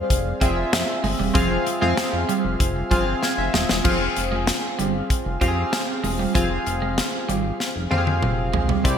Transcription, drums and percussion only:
0.10 kick medium
0.10 closed hi-hat loud
0.41 kick medium
0.41 closed hi-hat medium
0.73 snare loud
0.73 closed hi-hat medium
1.04 open hi-hat medium
1.35 kick loud
1.35 closed hi-hat loud
1.67 closed hi-hat medium
1.97 snare loud
1.97 closed hi-hat loud
2.29 closed hi-hat medium
2.60 kick medium
2.60 closed hi-hat medium
2.91 kick medium
2.91 closed hi-hat medium
3.23 snare medium
3.54 snare medium
3.69 snare medium
3.85 kick loud
3.85 crash medium
4.16 closed hi-hat medium
4.47 snare loud
4.47 closed hi-hat medium
4.79 closed hi-hat medium
5.10 kick medium
5.10 closed hi-hat medium
5.41 kick medium
5.41 closed hi-hat medium
5.73 snare loud
5.73 closed hi-hat medium
6.04 open hi-hat medium
6.35 kick loud
6.35 closed hi-hat medium
6.67 closed hi-hat medium
6.98 snare loud
6.98 closed hi-hat medium
7.29 closed hi-hat medium
7.60 snare medium
7.91 high tom medium
8.07 high tom medium
8.23 mid tom medium
8.54 floor tom medium
8.69 floor tom medium
8.85 kick loud
8.85 closed hi-hat medium

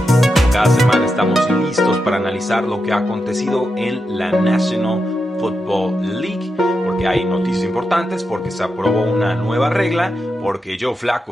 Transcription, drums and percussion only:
0.08 open hi-hat medium
0.08 shaker medium
0.23 closed hi-hat medium
0.23 shaker medium
0.36 kick loud
0.36 snare medium
0.36 clap loud
0.36 closed hi-hat medium
0.36 shaker medium
0.52 closed hi-hat medium
0.52 shaker medium
0.65 open hi-hat medium
0.65 shaker soft
0.80 closed hi-hat medium
0.80 shaker medium

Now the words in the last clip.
y como cada semana estamos listos para analizar lo que ha acontecido en la National Football League, porque hay noticias importantes, porque se aprobó una nueva regla, porque Joe Flacco